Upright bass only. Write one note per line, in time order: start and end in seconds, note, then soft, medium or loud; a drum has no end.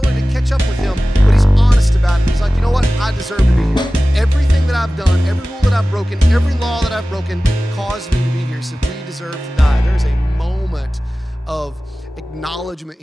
0.03 0.57 C2 medium
0.60 0.78 A#1 medium
0.78 0.96 G1 medium
0.97 1.14 D#1 medium
1.15 1.69 G1 medium
1.71 2.25 A1 medium
2.27 2.81 F1 medium
2.83 3.17 A1 medium
3.21 muted upright bass stroke soft
3.39 3.57 B1 medium
3.57 3.75 A1 medium
3.75 3.93 F#1 medium
3.94 4.48 C#2 medium
4.49 5.04 D#2 medium
5.06 5.41 F2 medium
5.44 muted upright bass stroke soft
5.63 6.19 G2 medium
6.21 6.80 D#2 medium
6.82 7.43 F2 medium
7.45 7.86 A2 medium
7.89 muted upright bass stroke soft
8.12 8.81 B2 medium
8.82 9.57 C#3 medium
9.59 12.72 A#1 medium